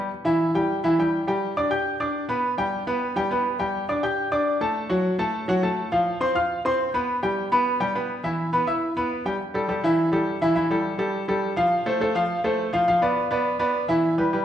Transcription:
upright piano
0.25 E3 E4 E5
0.55 G3 G4 G5
0.84 E3 E4 E5
0.99 G3 G4 G5
1.27 G3 G4 G5
1.57 D4 D5 D6
1.70 G4 G5 G6
2.00 D4 D5 D6
2.29 B3 B4 B5
2.58 G3 G4 G5
2.87 B3 B4 B5
3.16 G3 G4 G5
3.31 B3 B4 B5
3.59 G3 G4 G5
3.89 D4 D5 D6
4.03 G4 G5 G6
4.32 D4 D5 D6
4.61 A3 A4 A5
4.90 F#3 F#4 F#5
5.19 A3 A4 A5
5.48 F#3 F#4 F#5
5.63 A3 A4 A5
5.92 F3 F4 F5
6.21 C4 C5 C6
6.35 F4 F5 F6
6.65 C4 C5 C6
6.94 B3 B4 B5
7.23 G3 G4 G5
7.52 B3 B4 B5
7.80 G3 G4 G5
7.95 B3 B4 B5
8.23 E3 E4 E5
8.53 B3 B4 B5
8.67 E4 E5 E6
8.97 B3 B4 B5
9.25 G3 G4 G5
9.54 G3 G4 A4
9.68 G3 G4 A4
9.84 E3 E4 E5
10.12 G3 G4 A4
10.41 E3 E4 E5
10.55 E3 E4 E5
10.70 G3 G4 A4
10.98 G3 G4 A4
11.28 G3 G4 A4
11.56 F3 F4 F5
11.86 A3 A4 C5
12.00 A3 A4 C5
12.15 F3 F4 F5
12.44 A3 A4 C5
12.73 F3 F4 F5
12.88 F3 F4 F5
13.02 B3 B4 D5
13.31 B3 B4 D5
13.59 B3 B4 D5
13.88 E3 E4 E5
14.18 G3 G4 B4
14.33 G3 G4 B4

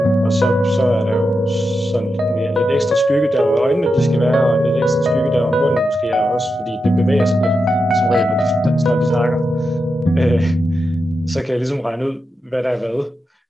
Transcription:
tine electric piano
Already playing: C#5
0.04 G#2 F#3 B3
0.42 B4
1.13 A#4
2.19 D#5
2.56 B4
2.91 C#5
3.39 G#4
3.86 A#4
3.97 B2 D#3 A#3
4.34 C#5
4.82 B4
5.06 D#5
5.53 B4
5.77 D#5
6.13 F#5
6.84 G#2 F#3 B3
7.20 D#5
7.43 E5
7.67 F#5
7.91 F#5
8.14 E5
8.39 D#5
8.64 B2 D#3 A#3
8.86 B4
9.10 A#4
10.06 F#2 E3 B3

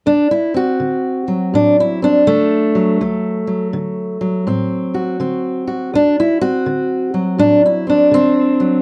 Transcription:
steel-string acoustic guitar
0.06 D2 D4
0.31 E4
0.54 C4 F#4
0.80 D3
1.28 F#3
1.54 A2 D4
1.80 E4
2.02 C4 D4
2.27 D3 A3
2.75 F#3
3.01 D2 F#3
3.47 F#3
3.73 D3
4.21 F#3
4.47 A2 C4
4.94 F#4
5.20 D3 C4
5.67 F#4
5.94 D2 D4
6.20 E4
6.41 C4 F#4
6.66 D3
7.14 F#3
7.38 A2 D4
7.66 E4
7.87 C4 D4
8.11 D3 C4
8.60 F#3

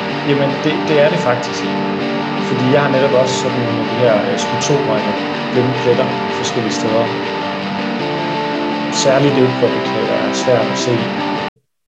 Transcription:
overdriven electric guitar
Already playing: G3 A#3 D4
0.10 G2 D3 G3 A#3 D4
0.49 G2 D3 G3 A#3
0.54 D4
0.66 A#3 D4
0.71 G3
0.86 D3 G3 A#3
0.91 D4
1.06 G3 A#3 D4
1.43 G3 A#3 D4
1.63 G2 D3 G3 A#3
1.67 D4
1.99 G2 D3 G3 A#3
2.04 D4
2.17 A#3 D4
2.22 G3
2.37 D3 G3 A#3
2.41 D4
2.55 G3 A#3 D4
2.92 G3 A#3 D4
3.11 G2 D3 G3 A#3 D4
3.47 G2 D3 G3
3.51 A#3 D4
3.66 G3 A#3 D4
3.83 D3 G3 A#3
3.88 D4
4.04 G3 A#3 D4
4.41 A#3 D4
4.46 G3
4.59 G2 D3 G3 A#3
4.63 D4
4.97 G2 D3 G3 A#3 D4
5.15 G2 D3 G3 A#3 D4
5.33 G2 D3 G3 A#3 D4
5.53 G2 D3 G3 A#3 D4
5.74 G2 D3 G3 A#3 D4
5.91 G2 D3 G3 A#3 D4
6.09 G2 D3 G3 A#3 D4
6.29 G2 D3 G3 A#3 D4
6.48 G2 D3 G3 A#3 D4
6.67 G2 D3 G3 A#3 D4
6.87 G2 D3 G3 A#3 D4
7.04 G2 D3 G3 A#3 D4
7.24 G2 D3 G3 A#3 D4
7.39 G2 D3 G3 A#3
7.43 D4
7.61 G2 D3 G3 A#3 D4
7.78 G2 D3 G3 A#3 D4
7.99 D3 F3 A3 D4
8.16 D3 F3 A3 D4
8.34 D3 F3 A3 D4
8.53 D3 F3 A3 D4
8.71 D3 F3 A3 D4
8.92 D3 F3 A3 D4
9.11 D3 F3 A3 D4
9.28 C3 G3 C4 E4
9.47 C3 G3 C4 E4
9.65 C3 G3 C4 E4
9.85 C3 G3 C4 E4
10.03 C3 G3 C4 E4
10.22 C3 G3 C4 E4
10.42 C3 G3 C4 E4
10.60 C3 G3 C4 E4
10.79 C3 G3 C4 E4
10.97 G2 D3 G3 A#3 D4
11.17 G2 D3 G3 A#3 D4
11.35 G2 D3 G3 A#3 D4

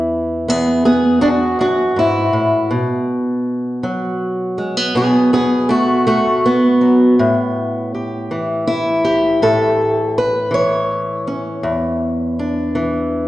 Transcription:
steel-string acoustic guitar
Already playing: E2 E3 E4
0.48 E2 B3 G#4
0.85 B3 G#4
1.21 D4 F#4
1.59 F#2 D4 F#4
1.96 G#2 E4
2.33 A2
2.71 B2
3.83 F#3
4.58 G#3
4.77 B3
4.95 B2 B3 G#4
5.33 B3 G#4
5.69 A3 F#4
6.07 A3 F#4
6.46 B3
6.81 F#3
7.19 A2
7.94 G4
8.31 E3
8.67 E4
9.05 G4
9.42 A2 A4
10.18 B4
10.51 E3 C#5
11.27 C#4
11.63 E2
12.39 D4
12.75 E3

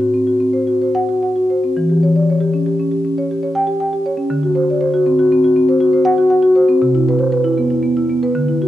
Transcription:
marimba
Already playing: A2
0.01 F#4
0.14 C4
0.27 F#4
0.40 C4
0.53 C5
0.67 F#4
0.82 C5
0.95 F#5
1.09 F#4
1.23 F#5
1.36 F#4
1.50 C5
1.64 C4
1.77 E3
1.90 G4
2.03 C#5
2.16 D5
2.30 C#5
2.41 G4
2.54 C#4
2.66 G4
2.80 C#4
2.91 G4
3.05 C#4
3.18 C#5
3.31 G4
3.43 C#5
3.55 G5
3.67 G4
3.80 G5
3.93 G4
4.06 C#5
4.17 C#4
4.30 D3
4.43 F#4
4.55 C5
4.70 D5
4.81 C5
4.94 F#4
5.06 C4
5.19 F#4
5.32 C4
5.44 F#4
5.56 C4
5.69 C5
5.80 F#4
5.93 C5
6.05 F#5
6.18 F#4
6.30 F#5
6.42 F#4
6.56 C5
6.69 C4
6.82 C3
6.95 E4
7.09 B4
7.19 C5
7.32 B4
7.44 E4
7.58 B3
7.70 E4
7.83 B3
7.97 E4
8.10 B3
8.23 B4
8.35 D3
8.48 E4
8.62 F#4

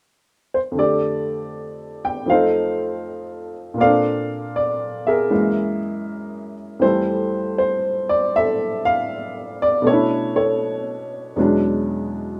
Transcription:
upright piano
0.54 C5
0.71 F2 D3
0.78 A3 G4 A4 D5
2.05 G5
2.26 F2 F3 F5
2.30 A3 D#4 A4 C5
3.74 A#2 A#3
3.80 C4 A4 D5 F5
3.85 D4
4.56 D5
5.07 G#4 A#4 E5
5.30 F#2 E3 G#3 A#3
6.79 F2 E3 G3 C5
6.84 A3 A4
7.58 C5
8.09 D5
8.36 A4 E5
8.85 F5
9.62 D5
9.82 B2 A3
9.87 C#4 D4 A4 C#5
9.93 E4
10.36 A4 C#5
11.36 E2 B2 F#3 G#3 C#4
11.41 D4

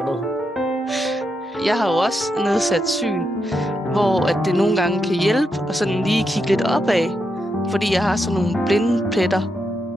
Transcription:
grand piano
Already playing: E4
0.07 F4
0.23 D4 A4
0.39 A#4
0.56 C4 C5
0.88 D5
1.05 C5
1.21 A#4
1.54 C#4 A4
1.88 G4
2.04 A#4
2.21 A4
2.36 G4
2.53 D4 F4
2.70 E4
2.86 D4
3.03 C4
3.19 A#3
3.35 A3
3.52 D3 G3 A#4
3.85 C3 A4
4.01 A#2
4.18 D3 G4
4.35 D#3
4.52 F3 F4
4.85 G3
5.02 F3
5.19 D#3
5.52 D3 F#3 A4
5.85 C3
6.03 D#3
6.19 D3
6.36 C3
6.52 A#2 G3 A#4
6.70 C5
6.86 A#4
7.03 A4
7.21 G4
7.37 F4
7.54 G2 A#3 G4
7.88 F2
8.04 D#2
8.21 F2
8.38 G2
8.54 G#2 C4 F4
8.88 A#2 D4
9.05 G#2
9.21 G2 D#4
9.55 A#2 F4 D5

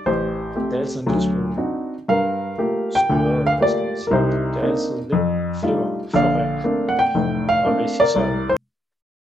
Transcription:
grand piano
0.06 A1 G4 C5
0.56 A3 C4 G4
1.06 D2 F#3
1.57 C4 D4 D#4 F#4
2.08 G2 A#4 F5
2.58 A3 A#3 F4 G4
2.95 G5
3.09 D2 D3
3.47 F5
3.60 A3 A#3 F4 G4 D5
4.07 C2 C3 A#4
4.13 D#4 C5
4.62 A#3 C4 D4 D#4
5.12 F2
5.63 G3 A3 D4 D#4 F4
6.13 A#1 D3 D5 F5
6.64 A3 A#3 C4 D4
6.89 F#5
6.99 G5
7.15 F1 A2
7.49 F5
7.65 A3 A#3 C4 D4
8.00 A#4 D5
8.16 C2
8.49 C5

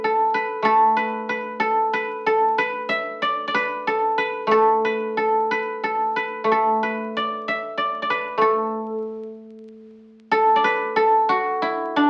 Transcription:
guzheng
Already playing: A3 B4
0.04 A4
0.34 B4
0.62 A3 A4
0.97 B4
1.29 B4
1.60 A4
1.93 B4
2.26 A4
2.58 B4
2.89 E5
3.22 D5
3.48 D5
3.54 B4
3.87 A4
4.18 B4
4.47 A3
4.51 A4
4.85 B4
5.17 A4
5.51 B4
5.84 A4
6.16 B4
6.44 A3
6.52 A4
6.83 B4
7.17 D5
7.48 E5
7.78 D5
8.02 D5
8.10 B4
8.38 A3 A4
10.31 A4
10.56 D5
10.64 B4
10.96 A4
11.29 F#4
11.62 E4
11.96 D4

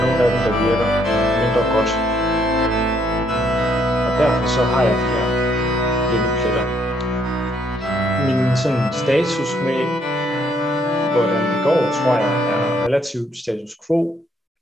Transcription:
pipe organ
Already playing: G1 G2 E3 G4 B4 E5
0.22 B3
0.50 E3 D5
0.77 B3
1.04 A1 A2 E4 A4 C5
1.32 A3
1.60 C4
1.87 A3
2.14 E3
2.41 C4
2.70 A3 E5
2.99 E3
3.27 B1 B2 B4 E5
3.56 D#4
3.85 B3
4.14 D#4
4.41 B3 F#4 B4 D#5
4.69 F#3
4.97 D#4
5.25 B3
5.52 D#3
5.80 D#4
6.09 B3
6.39 D#4
6.66 B3
6.95 F#3
7.23 D#4
7.51 B3
7.81 G2 E5
8.36 B2
8.64 C3
8.91 D3 B4
9.19 E3
9.45 F#3
9.73 E3
10.00 D3 D4 B4
10.28 C3
10.55 D3
10.82 E3
11.10 F#3 A4
11.65 D3
11.92 C3
12.18 B2 D4 B4
12.46 A2
12.73 G2

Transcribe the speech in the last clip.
nogle af dem, der virker mindre godt. Og derfor så har jeg de her blinde pletter. Min sådan status med, hvordan det går, tror jeg er relativt status quo,